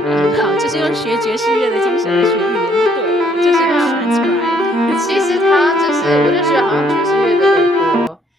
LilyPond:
\new Staff \with { instrumentName = "Viola" } { \time 3/4 \key d \minor \tempo 4 = 90 d16 a'16 g'16 bes'16 d16 g'16 bes'16 a'16 bes'16 a'16 g'16 f'16 | f16 a'16 g'16 bes'16 a'16 g'16 f'16 e'16 f'16 e'16 d'16 c'16 | bes16 f'16 e'16 g'16 bes16 e'16 g'16 f'16 g'16 f'16 e'16 d'16 | d16 f'16 e'16 g'16 d16 e'16 g'16 f'16 g'16 f'16 e'16 bes16 | }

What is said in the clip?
很好，就是用学爵士乐的精神来学语言就对了，就是对啊 transcribe。其实他就是，Yeah 我就觉得好像爵士乐的耳朵，